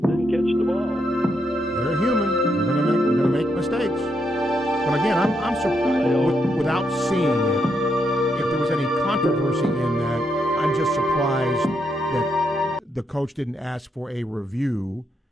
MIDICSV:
0, 0, Header, 1, 4, 480
1, 0, Start_track
1, 0, Tempo, 800000
1, 25, Time_signature, 4, 2, 24, 8
1, 7673, End_track
2, 0, Start_track
2, 0, Title_t, "Ambient pad"
2, 0, Program_c, 0, 92
2, 27, Note_on_c, 0, 88, 91
2, 28, Note_on_c, 0, 72, 82
2, 28, Note_on_c, 0, 74, 73
2, 1927, Note_off_c, 0, 72, 0
2, 1927, Note_off_c, 0, 88, 0
2, 1948, Note_on_c, 0, 79, 94
2, 1950, Note_on_c, 0, 81, 81
2, 3610, Note_off_c, 0, 79, 0
2, 3610, Note_off_c, 0, 81, 0
2, 3625, Note_on_c, 0, 70, 83
2, 3626, Note_on_c, 0, 86, 90
2, 5526, Note_off_c, 0, 70, 0
2, 5526, Note_off_c, 0, 86, 0
2, 5546, Note_on_c, 0, 67, 80
2, 5546, Note_on_c, 0, 84, 83
2, 6496, Note_off_c, 0, 84, 0
2, 6510, Note_on_c, 0, 82, 86
2, 7673, Note_off_c, 0, 67, 0
2, 7673, Note_off_c, 0, 74, 0
2, 7673, Note_off_c, 0, 82, 0
2, 7673, End_track
3, 0, Start_track
3, 0, Title_t, "Synth keys"
3, 0, Program_c, 1, 88
3, 0, Control_c, 1, 64, 127
3, 14, Note_on_c, 1, 50, 69
3, 21, Note_on_c, 1, 57, 63
3, 25, Note_on_c, 1, 60, 61
3, 30, Note_on_c, 1, 64, 61
3, 33, Control_c, 1, 64, 0
3, 34, Note_on_c, 1, 65, 77
3, 130, Control_c, 1, 64, 127
3, 1439, Note_off_c, 1, 57, 0
3, 1441, Note_off_c, 1, 60, 0
3, 1443, Note_off_c, 1, 64, 0
3, 1445, Note_off_c, 1, 65, 0
3, 1465, Note_on_c, 1, 62, 64
3, 1468, Note_on_c, 1, 53, 53
3, 1693, Note_off_c, 1, 62, 0
3, 1695, Note_off_c, 1, 53, 0
3, 1706, Note_on_c, 1, 65, 67
3, 1707, Note_on_c, 1, 57, 60
3, 1819, Note_off_c, 1, 65, 0
3, 1820, Note_off_c, 1, 57, 0
3, 1828, Note_on_c, 1, 69, 62
3, 1831, Note_on_c, 1, 60, 52
3, 1916, Note_off_c, 1, 50, 0
3, 1938, Note_on_c, 1, 50, 72
3, 1942, Note_on_c, 1, 62, 64
3, 1946, Note_on_c, 1, 65, 62
3, 1947, Note_off_c, 1, 69, 0
3, 1950, Note_on_c, 1, 67, 64
3, 1953, Control_c, 1, 64, 0
3, 1954, Note_on_c, 1, 69, 65
3, 1957, Note_on_c, 1, 70, 75
3, 2048, Control_c, 1, 64, 127
3, 2056, Note_off_c, 1, 60, 0
3, 3120, Note_off_c, 1, 62, 0
3, 3121, Note_off_c, 1, 65, 0
3, 3123, Note_off_c, 1, 67, 0
3, 3125, Note_off_c, 1, 69, 0
3, 3127, Note_off_c, 1, 70, 0
3, 3145, Note_on_c, 1, 77, 66
3, 3147, Note_on_c, 1, 69, 56
3, 3373, Note_off_c, 1, 77, 0
3, 3374, Note_off_c, 1, 69, 0
3, 3385, Note_on_c, 1, 74, 70
3, 3390, Note_on_c, 1, 65, 59
3, 3499, Note_off_c, 1, 74, 0
3, 3501, Note_off_c, 1, 65, 0
3, 3504, Note_on_c, 1, 69, 63
3, 3508, Note_on_c, 1, 60, 56
3, 3598, Note_off_c, 1, 50, 0
3, 3612, Note_off_c, 1, 60, 0
3, 3615, Note_on_c, 1, 48, 73
3, 3620, Note_on_c, 1, 60, 70
3, 3624, Note_on_c, 1, 62, 67
3, 3630, Note_on_c, 1, 65, 69
3, 3632, Control_c, 1, 64, 0
3, 3634, Note_on_c, 1, 70, 77
3, 3730, Control_c, 1, 64, 127
3, 3732, Note_off_c, 1, 69, 0
3, 5516, Note_off_c, 1, 48, 0
3, 5518, Note_off_c, 1, 60, 0
3, 5520, Note_off_c, 1, 62, 0
3, 5523, Note_off_c, 1, 65, 0
3, 5525, Note_off_c, 1, 70, 0
3, 5535, Note_on_c, 1, 51, 72
3, 5540, Note_on_c, 1, 63, 65
3, 5545, Note_on_c, 1, 65, 64
3, 5549, Note_on_c, 1, 67, 67
3, 5553, Control_c, 1, 64, 0
3, 5554, Note_on_c, 1, 72, 80
3, 5672, Control_c, 1, 64, 127
3, 7436, Note_off_c, 1, 51, 0
3, 7438, Note_off_c, 1, 63, 0
3, 7441, Note_off_c, 1, 65, 0
3, 7443, Note_off_c, 1, 67, 0
3, 7446, Note_off_c, 1, 72, 0
3, 7673, End_track
4, 0, Start_track
4, 0, Title_t, "808-style bass"
4, 0, Program_c, 2, 38
4, 27, Note_on_c, 2, 38, 107
4, 722, Note_off_c, 2, 38, 0
4, 746, Note_on_c, 2, 38, 104
4, 1441, Note_off_c, 2, 38, 0
4, 1947, Note_on_c, 2, 38, 108
4, 3122, Note_off_c, 2, 38, 0
4, 3147, Note_on_c, 2, 38, 102
4, 3607, Note_off_c, 2, 38, 0
4, 3867, Note_on_c, 2, 36, 105
4, 4562, Note_off_c, 2, 36, 0
4, 4586, Note_on_c, 2, 36, 102
4, 5161, Note_off_c, 2, 36, 0
4, 5787, Note_on_c, 2, 39, 113
4, 6962, Note_off_c, 2, 39, 0
4, 6987, Note_on_c, 2, 39, 99
4, 7673, Note_off_c, 2, 39, 0
4, 7673, End_track
0, 0, End_of_file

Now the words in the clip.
didn't catch the ball. They're human. They're gonna make they're gonna make mistakes. But again, I'm I'm surprised are. without seeing it. If there was any controversy in that, I'm just surprised that the coach didn't ask for a review